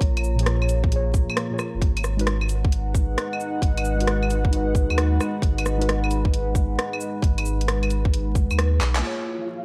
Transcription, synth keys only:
0.35 0.86 A#2 medium
0.35 0.89 F3 medium
0.41 0.91 G#4 medium
0.41 0.92 C#5 medium
0.87 1.46 A#2 medium
0.87 1.48 F3 medium
0.93 1.49 G#4 medium
0.93 1.51 C#5 loud
1.50 1.56 A#2 medium
1.50 1.56 F3 medium
1.50 1.57 G#4 medium
1.50 1.58 C#5 medium
2.17 2.23 G#3 loud
2.17 2.24 D#4 medium
2.17 2.24 F#4 medium
2.21 2.25 B4 loud
3.96 4.47 G#3 medium
3.96 4.50 D#4 medium
4.01 4.51 F#4 medium
4.01 4.53 B4 medium
4.48 5.74 G#3 medium
4.48 5.76 D#4 medium
4.54 5.77 F#4 medium
4.54 5.79 B4 loud
5.78 5.84 G#3 loud
5.78 5.84 D#4 medium
5.78 5.85 F#4 medium
5.82 5.86 B4 loud
8.99 9.64 A#3 medium
8.99 9.64 F4 medium
9.04 9.64 G#4 medium
9.04 9.64 C#5 medium

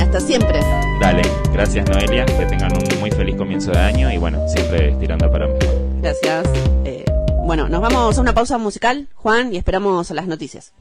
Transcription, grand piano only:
0.00 0.37 C5 medium
0.41 0.70 D#5 loud
0.72 0.80 F5 medium
1.03 1.19 D#5 medium
1.24 1.83 D5 medium
1.87 2.02 D5 medium
2.07 2.37 C5 loud
2.39 2.46 B4 medium
2.70 3.09 C5 medium
3.12 3.70 B4 medium
3.74 4.03 D#5 loud
4.05 4.13 F5 medium
4.37 4.52 D#5 medium
4.57 5.16 D5 medium
5.20 5.35 D5 medium
5.41 5.70 C5 loud
5.72 5.80 B4 medium
6.03 6.19 C5 medium
6.24 7.03 C5 medium
7.07 7.36 D#5 loud
7.38 7.46 F5 medium
7.70 7.85 D#5 medium
7.90 8.37 D5 medium

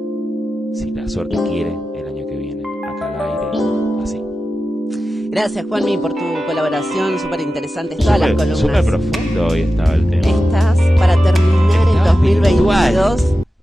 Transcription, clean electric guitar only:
6.17 6.34 C4 soft
6.17 6.34 A4 medium
6.35 6.53 D4 medium
6.35 6.52 B4 medium
6.54 6.71 D5 medium
6.73 6.90 G4 medium
6.73 6.90 E5 medium
6.91 7.08 E4 medium
6.91 7.08 C5 medium
7.09 7.98 D4 medium
7.09 7.97 B4 medium
10.78 10.97 D4 soft
10.78 10.96 A#4 medium
10.98 11.16 E4 medium
10.98 11.15 C5 medium
11.17 11.34 D5 medium
11.35 11.53 G#4 medium
11.35 11.52 E5 medium
11.53 12.42 E4 medium
11.53 12.41 C5 medium

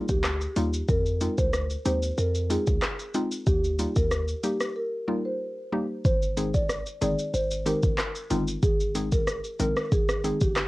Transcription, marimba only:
0.09 0.22 G4 medium
0.89 1.15 A#4 medium
1.38 1.51 C5 medium
1.85 2.00 C5 medium
2.18 2.32 A#4 medium
2.50 2.64 G#4 medium
3.47 3.73 G4 loud
3.96 4.09 A#4 medium
4.44 4.58 G4 medium
4.76 4.90 A#4 medium
5.25 5.38 C5 medium
6.05 6.31 C5 medium
6.54 6.67 D5 medium
7.02 7.16 D5 medium
7.34 7.48 C5 medium
7.66 7.80 A#4 medium
8.63 8.90 G#4 loud
9.12 9.25 A#4 medium
9.60 9.74 A#4 medium
9.92 10.06 G#4 medium
10.41 10.54 G4 medium

